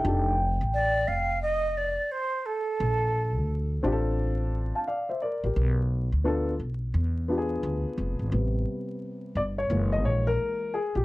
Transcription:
Already playing: G5
0.04 F1 D4 D#4 G4 A4
0.61 A1
0.74 D5
1.08 F1 F5
1.42 D#5
1.77 D5
2.12 C5
2.46 A4
2.80 A#1
3.37 D2
3.83 A1 C4 D4 F4 G4
3.92 A4
4.75 F5 A5
4.88 D5 F5
5.09 C5 E5
5.22 A#4 D5
5.44 A1 G4 A#4
5.56 B1
6.12 D2
6.24 B3 D4 F4 A4
6.60 B1
6.94 E2
7.28 B3 D4 F4 G4
7.38 G#4
7.63 D2
7.98 F1
8.19 G#1
8.32 A1 C3 G3 B3
9.35 G1 D5
9.58 C#5
9.70 F#1 E3 G#3 A#3
9.92 D#5
10.04 A#1 C#5
10.27 A#4
10.74 G#4
10.95 A#1 G4

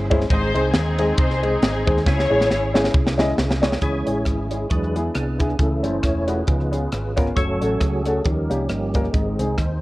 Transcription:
Already playing: G1 C#4 E4 G#4 C5
0.10 G#3 C#4 E4 G#4 C5, kick, ride
0.21 snare
0.30 G#1 G#2 C4 D#4 G#4 C5, kick, ride
0.54 C2 G#3 C4 D#4 G#4 C5, ride
0.72 D#2 C4 D#4 G#4, snare, ride
0.99 G#3 C4 D#4 G#4 D#5, ride
1.16 C2 D#4 G#4 C5, kick, ride
1.30 snare
1.40 G#3 C4 D#4 G#4, ride
1.44 C5
1.62 G#1, snare, ride
1.86 D#2 G#3 C4 D#4 G#4 C5, kick, ride
1.97 snare
2.04 C#2 C#3 C#4 E4 G#4 C#5, kick, snare
2.19 snare
2.30 A1 G#3 C#4 E4 G#4 C#5
2.41 snare
2.50 G#1, snare
2.74 G#3 C#4 E4 G#4 C#5, snare
2.84 snare
2.94 C2, kick
3.07 snare
3.18 G#3 C#4 E4 G#4 D#5, snare
3.38 C2, snare
3.51 snare
3.62 G#3 C#4 E4 G#4 C#5, snare
3.73 snare
3.82 C#2 C#3 E3 G#3 C#4 E4 G#4 C#5, kick, closed hi-hat
4.06 A1 G#3 C#4 E4 G#4, closed hi-hat
4.25 G#1 C#4 E4 G#4, kick, cross-stick, closed hi-hat
4.51 G#3 C#4 E4 G#4, closed hi-hat
4.70 E2 E3 F#3 G#3 B3 D4 G#4 B4, kick, closed hi-hat
4.83 cross-stick
4.95 B3 D4 E4 G#4, closed hi-hat
5.15 C2 B3 D4 G#4, cross-stick, closed hi-hat
5.39 B3 D4 E4 G#4, kick, closed hi-hat
5.49 cross-stick
5.58 C#2 C#3 E3 A3 C#4 E4 A4, kick, closed hi-hat
5.83 F#1 A3 C#4 E4 A4 C5, closed hi-hat
6.02 E1 C#5, kick, cross-stick, closed hi-hat
6.27 A3 C#4 E4 F4 F#4 G#4 B4, closed hi-hat
6.47 C#2 C#3 F3 G#3 B3 D#4 F4, kick, closed hi-hat
6.60 cross-stick
6.71 B3 C#4 F4 G#4, closed hi-hat
6.92 G#1, cross-stick, closed hi-hat
7.16 B3 C#4 F4 A#4, kick, closed hi-hat
7.26 cross-stick
7.34 F#1 F#3 A3 C#4 F#4 A4 C#5, kick, closed hi-hat
7.61 A1 A3 C#4 F#4 A4, closed hi-hat
7.80 C#2 C#4 G#4, kick, cross-stick, closed hi-hat
8.05 A3 C#4 F#4 A4, closed hi-hat
8.24 D#2 D#3 F3 G3 A#3 C#4 D#4 G4 A#4, kick, closed hi-hat
8.49 C2 A#3 C#4 D#4 G4, closed hi-hat
8.69 G1 A#3 C#4 G4, cross-stick, closed hi-hat
8.94 A#3 C#4 D#4 A#4, kick, closed hi-hat
9.04 cross-stick
9.13 G#1 G#2 D#3 G#3 C4 D#4 G#4, kick, closed hi-hat
9.39 C2 G#3 C4 D#4 G#4, closed hi-hat
9.58 D#2 C5, kick, cross-stick, closed hi-hat

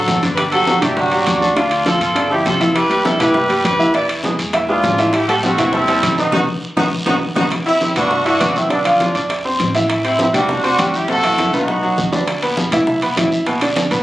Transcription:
Already playing: F#3 F#4 A4
0.07 G1, high bongo, low bongo, high conga, high timbale, low timbale, short guiro
0.22 D3 D4 D5, high conga, high timbale, short guiro
0.36 G4 B4, high bongo, high conga, high timbale, long guiro
0.51 F#3 F#4 G4 A4, high bongo, high conga, high timbale
0.67 F#3 F#4 G4, high bongo, high conga, short guiro
0.81 G2 D3 D4 E4 G4 D5, high bongo, high conga, low conga, high timbale, short guiro
0.96 F#3 D4 F#4 G4, high bongo, high conga, long guiro
1.12 F#3 F#4 G4, high bongo, high conga, high timbale
1.26 D2 D4 F#4, high bongo, low bongo, high conga, high timbale, short guiro
1.41 D3 D4 D5, high conga, short guiro
1.56 D3 D4 F4 D5, high bongo, high conga, high timbale, long guiro
1.71 high bongo, high conga, high timbale
1.85 F3 F4 A4, high bongo, high conga, high timbale, short guiro
2.00 G1 F4 A4, high bongo, high conga, high timbale, short guiro
2.15 D3 D4 D5, high bongo, high conga, high timbale, long guiro
2.30 F3 E4 F4 G4, high bongo, high conga
2.45 C2 F4 A4, high bongo, low bongo, high conga, high timbale, low timbale, short guiro
2.60 E3 E4 E5, high conga, high timbale, short guiro
2.74 G4 B4, high bongo, high conga, high timbale, long guiro
2.90 G3 G4 B4, high bongo, high conga, high timbale
3.04 G3 E4 G4 A4 B4, high bongo, high conga, short guiro
3.19 G2 E3 E4 G4 B4 E5, high bongo, high conga, low conga, high timbale, short guiro
3.34 G3 G4 B4, high bongo, high conga, long guiro
3.49 G3 G4 B4, high bongo, high conga, high timbale
3.64 E2 G4 B4, high bongo, low bongo, high conga, high timbale, low timbale, short guiro
3.79 E3 E4 E5, high conga, short guiro
3.94 E3 E4 B4 D5 E5, high bongo, high conga, high timbale, long guiro
4.09 high bongo, high conga, high timbale
4.23 G#3 G#4 B4, high bongo, high conga, high timbale, short guiro
4.39 E2, high bongo, high timbale, short guiro
4.53 E3 E4 E5, high bongo, high conga, high timbale, long guiro
4.68 G#3 D4 F4 G#4 B4, high bongo, high conga
4.83 A1, high bongo, low bongo, high conga, high timbale, low timbale, short guiro
4.98 E3 E4 E5, high timbale, short guiro
5.13 E4 G4, high bongo, high conga, high timbale, long guiro
5.28 G3 F#4 G4 A4, high bongo, high conga, high timbale
5.43 G3 C4 F#4 G4 A4, high bongo, high conga, short guiro
5.58 E2 E3 E4 E5, high bongo, high conga, low conga, high timbale, short guiro
5.73 G3 C4 E4 G4 A4, high bongo, high conga, long guiro
5.88 G3 G4 A4, high bongo, high conga, high timbale
6.02 B1, high bongo, low bongo, high conga, high timbale, short guiro
6.18 D#3 B3 D#4 D#5, high conga, short guiro
6.32 B1 B3 D#4 F#4, low bongo, high conga, high timbale, long guiro
6.77 B1 B3 D#4 F#4, low bongo, high conga, high timbale, long guiro
7.06 B1 B3 D#4 F#4, low bongo, high conga, high timbale, long guiro
7.36 B1 B3 D#4 F#4, low bongo, high conga, high timbale, long guiro
7.51 high bongo, high conga, high timbale, long guiro
7.66 C4 E4 E5 E6, high bongo, high conga, high timbale
7.81 high bongo, high conga, short guiro
7.96 G2 B3 D4 F#4 B4 B5, high bongo, high conga, low conga, high timbale, short guiro
8.11 high bongo, high conga, long guiro
8.25 D4 E4 F#4 E5 E6, high bongo, high timbale
8.39 B1 B3 B4 B5, high bongo, low bongo, high conga, high timbale, short guiro
8.56 C4 E4, high conga, short guiro
8.70 D3 B3 D4 D5, high bongo, high timbale, long guiro
8.85 F3 D4 F4 F5, high bongo, high conga, high timbale
9.00 high bongo, high conga, high timbale, short guiro
9.15 E2 D4 D5 D6, high bongo, high conga, high timbale, short guiro
9.30 high bongo, high conga, high timbale, long guiro
9.45 C4 C5 C6, high bongo, high conga
9.60 A1, high bongo, low bongo, high conga, high timbale, short guiro
9.75 E3 E4 E5, high timbale, short guiro
9.89 high bongo, high conga, high timbale, long guiro
10.04 C4 E4 C5 C6, high bongo, high conga, high timbale
10.19 C4 E4, high bongo, high conga, short guiro
10.33 E2 G3 D4 F#4 G4 G5, high bongo, high conga, low conga, high timbale, short guiro
10.49 high bongo, high conga, low conga, long guiro
10.63 C4 D4 F#4 C5 C6, high bongo, high conga, high timbale
10.78 F#2 G3 G4 G5, high bongo, low bongo, high conga, high timbale, short guiro
10.94 E4 G4, high conga, short guiro
11.08 C3 C4 F#4 A4 C5, high bongo, high timbale, long guiro
11.23 E3 E4 E5, high bongo, high conga, high timbale
11.38 high bongo, high conga, high timbale, short guiro
11.53 B1 B3 D#4 F#4 B4 B5, high bongo, high conga, high timbale, short guiro
11.68 high bongo, high conga, long guiro
11.83 F#3 F#4 F#5, high bongo, high conga
11.98 E2, high bongo, low bongo, high conga, short guiro
12.12 D3 D4 D5, low timbale, short guiro
12.28 high bongo, high conga, high timbale, long guiro
12.42 B3 B4 B5, high bongo, high conga, high timbale
12.57 high bongo, high conga, short guiro
12.72 B1 E3 E4 E5, high bongo, high conga, low conga, high timbale, short guiro
12.87 high bongo, high conga, long guiro
13.02 B3 B4 B5, high bongo, high conga, high timbale
13.16 E2 E3 E4 E5, high bongo, low bongo, high conga, high timbale, low timbale, short guiro
13.32 high conga, short guiro
13.46 B2 B3 B4, high bongo, high conga, high timbale, long guiro
13.61 D3 D4 D5, high bongo, high conga, high timbale
13.76 high bongo, high conga, high timbale, short guiro
13.91 B1 B3 B4 B5, high bongo, high timbale, short guiro

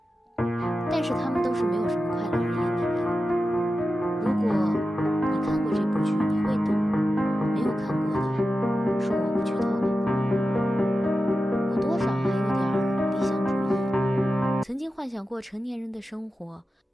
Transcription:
0.38 A#2
0.62 F3
0.86 D#4
1.10 F3
1.35 F4
1.59 F3
1.84 D#4
2.09 F3
2.33 A#2
2.57 F3
2.82 D#4
3.06 F3
3.30 F4
3.53 F3
3.78 D#4
4.02 F3
4.26 G#2
4.50 D#3
4.75 G#3
4.98 D#3
5.22 C4
5.47 D#3
5.72 G#3
5.96 D#3
6.20 G#2
6.45 D#3
6.69 G#3
6.93 D#3
7.17 C4
7.41 D#3
7.65 G#3
7.89 D#3
8.14 C3
8.38 G3
8.62 A#3
8.87 G3
9.10 D#4
9.35 G3
9.59 A#3
9.83 G3
10.07 C3
10.31 G3
10.55 A#3
10.79 G3
11.04 D#4
11.28 G3
11.52 A#3
11.77 G3
12.00 C3
12.25 G3
12.50 C4
12.74 G3
12.98 D#4
13.21 G3
13.46 C4
13.70 G3
13.93 C3
14.18 G3
14.42 C4

